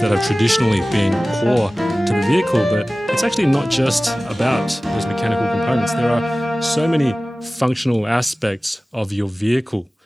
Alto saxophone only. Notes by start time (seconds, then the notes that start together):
Already playing: F4
0.15 G4
0.28 G#4
0.49 A4
0.60 A#4
0.80 G4
0.93 E4
1.13 C4
1.26 D4
1.46 G#3
1.78 E4
1.91 F4
2.12 G#4
2.23 A#4
2.43 C5
2.56 D5
2.77 F4
2.89 G#4
3.09 C5
3.22 A#4
3.42 G4
3.54 E4
3.73 C4
3.86 D4
4.07 A#3
4.52 A#3
4.85 A#3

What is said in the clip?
that have traditionally been core to the vehicle, but it's actually not just about those mechanical components. There are so many functional aspects of your vehicle